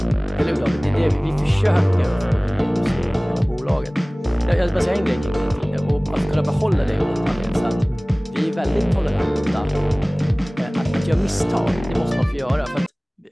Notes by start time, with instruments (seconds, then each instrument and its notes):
Already playing: ambient pad D3 G3 A#3 F4
0.00 closed hi-hat
0.11 detuned saw bass G1, kick
0.28 closed hi-hat
0.39 slap bass D2, grand piano A#3 D4 F4 A4, snare
0.56 cross-stick, closed hi-hat
0.67 snare
0.83 detuned saw bass G1, closed hi-hat
0.94 grand piano A#3 D4 F4 A4
1.10 kick, closed hi-hat
1.22 detuned saw bass G1
1.38 closed hi-hat
1.49 detuned saw bass G2, kick
1.65 grand piano A#3 D4 F4 A4, closed hi-hat
1.77 snare
1.93 closed hi-hat
2.04 detuned saw bass A#1, cross-stick, open hi-hat
2.20 detuned saw bass A#1, closed hi-hat
2.32 detuned saw bass G1, ambient pad A4, kick
2.48 closed hi-hat
2.59 slap bass A#1, grand piano A#3 D4 F4 A4
2.76 cross-stick, closed hi-hat
2.86 detuned saw bass F1, snare
3.03 closed hi-hat
3.14 slap bass A#1, grand piano A#3 D4 F4 A4, open hi-hat
3.36 closed hi-hat
3.42 kick
3.58 closed hi-hat
3.69 kick, snare
3.85 closed hi-hat
3.96 snare
4.24 detuned saw bass A#1, closed hi-hat, open hi-hat
4.40 closed hi-hat
4.52 detuned saw bass G1, kick
4.68 closed hi-hat
4.79 slap bass D2, grand piano A#3 D4 F4 A4, snare
4.95 cross-stick, closed hi-hat
5.07 snare
5.23 detuned saw bass G1, closed hi-hat
5.34 grand piano A#3 D4 F4 A4, open hi-hat
5.50 kick, closed hi-hat
5.62 slap bass G1
5.78 closed hi-hat
5.89 kick
6.05 detuned saw bass G1, closed hi-hat
6.17 snare
6.33 slap bass G1, closed hi-hat
6.44 cross-stick, open hi-hat
6.61 closed hi-hat
6.72 detuned saw bass G1, kick
6.88 closed hi-hat
7.00 slap bass A#1, grand piano A#3 D4 F4 A4
7.16 cross-stick, closed hi-hat
7.27 detuned saw bass F1, snare
7.44 closed hi-hat
7.54 slap bass A#1, grand piano A#3 D4 F4 A4, open hi-hat
7.71 closed hi-hat
7.82 kick
7.98 closed hi-hat
8.09 kick, snare
8.26 closed hi-hat
8.37 snare
8.53 closed hi-hat
8.64 detuned saw bass A#1, open hi-hat
8.81 closed hi-hat
8.92 detuned saw bass G1, kick
9.08 closed hi-hat
9.20 slap bass D2, grand piano A#3 D4 F4 A4, cross-stick, snare
9.36 cross-stick, closed hi-hat
9.38 closed hi-hat
9.44 snare, closed hi-hat
9.47 closed hi-hat
9.53 closed hi-hat
9.57 closed hi-hat
9.63 detuned saw bass G1
9.69 closed hi-hat
9.74 grand piano A#3 D4 F4 A4, open hi-hat
9.91 kick, closed hi-hat
10.02 slap bass G1, snare
10.19 snare, closed hi-hat
10.30 kick
10.39 snare
10.47 closed hi-hat
10.58 snare
10.74 snare, closed hi-hat
10.85 slap bass G1, open hi-hat
10.95 snare
11.02 closed hi-hat
11.12 detuned saw bass G1, ambient pad F4, kick, crash
11.29 closed hi-hat
11.40 slap bass A#1, grand piano A#3 D4 F4 A4
11.57 cross-stick, closed hi-hat
11.59 cross-stick
11.64 detuned saw bass F1, cross-stick
11.68 cross-stick, snare
11.73 cross-stick
11.77 cross-stick
11.84 closed hi-hat
11.95 slap bass A#1, grand piano A#3 D4 F4 A4, open hi-hat
12.11 analog synth lead D5, closed hi-hat
12.23 kick
12.39 closed hi-hat
12.50 kick, snare
12.66 analog synth lead C5, closed hi-hat
12.78 analog synth lead C5, snare